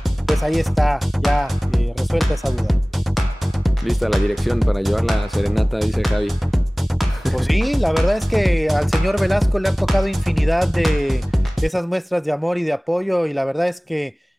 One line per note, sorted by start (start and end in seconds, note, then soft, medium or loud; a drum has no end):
0.06 0.14 F1 loud
0.06 kick medium
0.06 open hi-hat loud
0.06 shaker medium
0.18 0.26 F1 medium
0.18 closed hi-hat medium
0.18 shaker soft
0.29 0.38 F2 loud
0.29 kick loud
0.29 clap loud
0.29 closed hi-hat medium
0.29 shaker soft
0.42 shaker soft
0.53 0.62 F#1 medium
0.53 open hi-hat medium
0.53 shaker medium
0.66 0.74 F#1 medium
0.66 closed hi-hat medium
0.66 shaker soft
0.77 0.86 F#2 loud
0.77 kick loud
0.77 closed hi-hat medium
0.77 shaker soft
0.90 shaker soft
1.01 1.10 F#1 loud
1.01 open hi-hat loud
1.01 shaker medium
1.14 1.22 F#1 loud
1.14 closed hi-hat soft
1.14 shaker soft
1.25 1.34 F#2 loud
1.25 kick loud
1.25 clap loud
1.25 closed hi-hat medium
1.25 shaker soft
1.38 shaker soft
1.49 1.58 F#1 loud
1.49 open hi-hat loud
1.49 shaker medium
1.62 1.70 F#1 medium
1.62 closed hi-hat medium
1.62 shaker soft
1.74 1.82 F#2 loud
1.74 kick loud
1.74 closed hi-hat medium
1.74 shaker soft
1.86 shaker soft
1.98 2.06 F#1 loud
1.98 open hi-hat loud
1.98 shaker medium
2.10 2.18 F#1 medium
2.10 closed hi-hat medium
2.10 shaker soft
2.21 2.30 F#2 medium
2.21 kick loud
2.21 clap loud
2.21 closed hi-hat medium
2.21 shaker soft
2.34 shaker soft
2.46 2.54 F#1 medium
2.46 open hi-hat medium
2.46 shaker medium
2.58 2.66 F#1 medium
2.58 closed hi-hat medium
2.58 shaker soft
2.70 2.78 F#2 loud
2.70 kick loud
2.70 closed hi-hat medium
2.70 shaker soft
2.82 2.91 F#1 soft
2.82 shaker soft
2.93 3.02 F#1 loud
2.93 open hi-hat loud
2.93 shaker medium
3.06 3.14 F#1 loud
3.06 closed hi-hat soft
3.06 shaker soft
3.17 3.26 F#2 medium
3.17 kick loud
3.17 clap loud
3.17 closed hi-hat medium
3.17 shaker soft
3.30 shaker soft
3.42 3.50 F#1 loud
3.42 open hi-hat medium
3.42 shaker medium
3.54 3.62 F#1 medium
3.54 closed hi-hat medium
3.54 shaker soft
3.65 3.74 F#2 loud
3.65 kick loud
3.65 closed hi-hat medium
3.65 shaker soft
3.78 3.87 F#1 soft
3.78 clap soft
3.78 shaker soft
3.90 3.98 F#1 loud
3.90 kick medium
3.90 open hi-hat loud
3.90 shaker medium
4.02 4.10 F#1 medium
4.02 closed hi-hat medium
4.02 shaker soft
4.13 4.22 F#2 loud
4.13 kick loud
4.13 clap loud
4.13 closed hi-hat medium
4.13 shaker soft
4.26 shaker soft
4.37 4.46 F#1 medium
4.37 open hi-hat medium
4.37 shaker medium
4.50 4.58 F#1 medium
4.50 closed hi-hat soft
4.50 shaker soft
4.62 4.70 F2 medium
4.62 kick loud
4.62 closed hi-hat medium
4.62 shaker soft
4.74 shaker soft
4.85 4.94 F1 loud
4.85 open hi-hat loud
4.85 shaker medium
4.98 5.06 F1 loud
4.98 closed hi-hat soft
4.98 shaker soft
5.09 5.18 F2 medium
5.09 kick loud
5.09 clap loud
5.09 closed hi-hat medium
5.09 shaker soft
5.22 shaker soft
5.33 5.42 F1 loud
5.33 open hi-hat medium
5.33 shaker medium
5.46 5.54 F1 medium
5.46 closed hi-hat medium
5.46 shaker soft
5.57 5.66 F2 loud
5.57 kick loud
5.57 closed hi-hat medium
5.57 shaker soft
5.70 shaker soft
5.81 5.90 F1 loud
5.81 open hi-hat loud
5.81 shaker medium
5.94 6.02 F1 medium
5.94 closed hi-hat medium
5.94 shaker soft
6.05 6.14 F2 loud
6.05 kick loud
6.05 clap loud
6.05 closed hi-hat medium
6.05 shaker soft
6.18 shaker soft
6.29 6.38 F1 medium
6.29 open hi-hat medium
6.29 shaker medium
6.42 6.50 F1 loud
6.42 closed hi-hat soft
6.42 shaker soft
6.53 6.62 F2 loud
6.53 kick loud
6.53 closed hi-hat medium
6.53 shaker soft
6.66 6.75 F1 soft
6.66 shaker soft
6.77 6.86 F1 loud
6.77 open hi-hat loud
6.77 shaker medium
6.90 6.98 F1 loud
6.90 closed hi-hat medium
6.90 shaker soft
7.01 7.10 F2 medium
7.01 kick loud
7.01 clap loud
7.01 closed hi-hat medium
7.01 shaker soft
7.14 shaker soft
7.25 7.34 F1 loud
7.25 open hi-hat loud
7.25 shaker medium
7.38 7.46 F1 medium
7.38 closed hi-hat medium
7.38 shaker soft
7.49 7.58 F2 loud
7.49 kick loud
7.49 closed hi-hat medium
7.49 shaker soft
7.62 7.71 F1 soft
7.62 clap soft
7.62 shaker soft
7.73 7.82 F1 loud
7.73 kick medium
7.73 open hi-hat loud
7.73 shaker medium
7.86 7.94 F1 medium
7.86 closed hi-hat medium
7.86 shaker soft
7.97 8.06 F2 medium
7.97 kick loud
7.97 clap loud
7.97 closed hi-hat medium
7.97 shaker soft
8.10 shaker soft
8.22 8.30 F#1 medium
8.22 open hi-hat medium
8.22 shaker medium
8.34 8.42 F#1 loud
8.34 closed hi-hat medium
8.34 shaker soft
8.45 8.54 F#2 loud
8.45 kick loud
8.45 closed hi-hat medium
8.45 shaker soft
8.58 shaker soft
8.69 8.78 F#1 loud
8.69 open hi-hat loud
8.69 shaker medium
8.82 8.90 F#1 loud
8.82 closed hi-hat medium
8.82 shaker soft
8.93 9.02 F#2 medium
8.93 kick loud
8.93 clap loud
8.93 closed hi-hat medium
8.93 shaker soft
9.06 shaker soft
9.17 9.26 F#1 loud
9.17 open hi-hat medium
9.17 shaker medium
9.30 9.38 F#1 medium
9.30 closed hi-hat medium
9.30 shaker soft
9.41 9.50 F#2 loud
9.41 kick loud
9.41 closed hi-hat medium
9.41 shaker soft
9.54 shaker soft
9.65 9.74 F#1 loud
9.65 open hi-hat loud
9.65 shaker medium
9.78 9.86 F#1 medium
9.78 closed hi-hat medium
9.78 shaker soft
9.89 9.98 F#2 medium
9.89 kick loud
9.89 clap loud
9.89 closed hi-hat medium
9.89 shaker soft
10.02 shaker soft
10.13 10.22 F#1 medium
10.13 open hi-hat medium
10.13 shaker medium
10.26 10.34 F#1 loud
10.26 closed hi-hat medium
10.26 shaker soft
10.37 10.46 F#2 loud
10.37 kick loud
10.37 closed hi-hat medium
10.37 shaker soft
10.50 10.59 F#1 soft
10.50 shaker soft
10.61 10.70 F#1 loud
10.61 open hi-hat loud
10.61 shaker medium
10.74 10.82 F#1 loud
10.74 closed hi-hat medium
10.74 shaker soft
10.85 10.94 F#2 medium
10.85 kick loud
10.85 clap loud
10.85 closed hi-hat medium
10.85 shaker soft
10.98 shaker soft
11.10 11.18 F#1 loud
11.10 kick medium
11.10 open hi-hat loud
11.10 shaker medium
11.22 11.30 F#1 medium
11.22 closed hi-hat medium
11.22 shaker soft
11.34 11.45 F#2 medium
11.34 kick loud
11.34 closed hi-hat medium
11.34 shaker soft
11.46 11.55 F#1 soft
11.46 clap soft
11.46 shaker soft
11.58 11.66 F#1 medium
11.58 kick medium
11.58 open hi-hat loud
11.58 shaker medium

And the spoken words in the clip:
pues ahí está ya eh, resuelta esa duda. Lista la dirección para llevar la serenata, dice Javi. Pues sí, la verdad es que al señor Velasco le han tocado infinidad de esas muestras de amor y de apoyo y la verdad es que